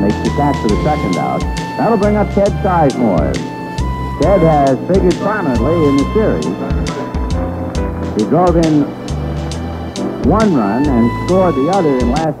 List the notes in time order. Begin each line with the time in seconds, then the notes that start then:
Already playing: D2 F3 B3 D4 E4 A4 A5
0.10 E2, snare
0.25 D#2 B5, snare, closed hi-hat
0.54 snare
0.68 D2 D4 C5 D5, kick, closed hi-hat, crash
0.72 E3 F3 C4 D4 A4 C6
0.97 snare
1.13 closed hi-hat
1.40 A5, kick, closed hi-hat
1.57 finger snap, snare, closed hi-hat
2.03 C2 F5, closed hi-hat
2.31 snare
2.46 D2 G5, closed hi-hat
2.90 F3 C4 D4 E4 G4 F5, closed hi-hat
3.01 A4
3.18 F2 E5, kick
3.34 A5, finger snap, snare, closed hi-hat
3.78 C2 B5, kick, closed hi-hat
4.22 B1 F#3 B3 C4 D#4 A4 C5 A5 C6, kick, closed hi-hat
4.51 snare
4.67 closed hi-hat
4.94 F#3 B3 C4 D#4 A4 A5, kick, closed hi-hat
5.11 finger snap, snare, closed hi-hat
5.15 A5
5.55 A1 C6, kick, closed hi-hat
5.83 snare
5.98 B1, closed hi-hat
6.42 F#3 B3 C4 D#4 A4, closed hi-hat
6.70 D#2, kick
6.87 B5, finger snap, snare, closed hi-hat
7.15 kick
7.30 F2 B3 C4 D#4 F#4 C5 F#5, kick, closed hi-hat
7.75 E2 G3 B3 D4 E4 B4 D5 G5, kick, closed hi-hat
8.03 snare
8.19 closed hi-hat
8.47 kick, closed hi-hat
8.63 finger snap, snare, closed hi-hat
9.08 D2, closed hi-hat
9.37 snare
9.52 E2, closed hi-hat
9.96 G3 B3 D4 E4 F4, closed hi-hat
10.05 G4
10.24 G2, kick
10.38 G#5, finger snap, snare, closed hi-hat
10.44 A5
10.84 A1 G3 B3 C#4 E4 G4 A4 C#5 A5, kick, closed hi-hat
10.89 B5
11.28 C#6, closed hi-hat
11.73 B5, snare, closed hi-hat
12.00 G3 B3 C#4 E4 G4, kick, closed hi-hat
12.16 A5, finger snap, snare, closed hi-hat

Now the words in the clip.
makes the catch for the second out. That'll bring up Ted Sizemore. Ted has figured prominently in the series. He drove in one run and scored the other in last